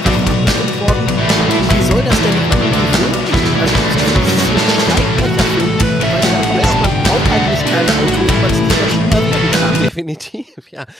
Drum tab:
CC |----------------|----------------|----------------|----------------|
RD |x-x-x-x-x-x-x-x-|x-x-x-x-x-x-x-x-|----------------|x-x-x-x-x-x-x-x-|
SD |----o-------o--o|----o-------o--o|oo-oo-oo-oo-oooo|----o-------o---|
BD |o-o-o---o-------|o-o-o---o-------|o---o---o-------|o-o-o---o-------|

CC |------x---------|----------------|
RD |x-x-x-----x-x-x-|x-x-x-x-x-x-x-x-|
SD |----o-------o---|----o-------o---|
BD |o-o-o-o---------|o-o-o---o-------|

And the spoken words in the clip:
gerade für abgestimmt worden wie soll das denn noch irgendwie wirken? Also ich habe das Gefühl, dieses ist hier ein Streikbrecherfilm, weil der ja, Beweis, genau, man den, braucht eigentlich keine Autoren, weil es nicht Film mehr schlimmer werden kann. Definitiv, ja.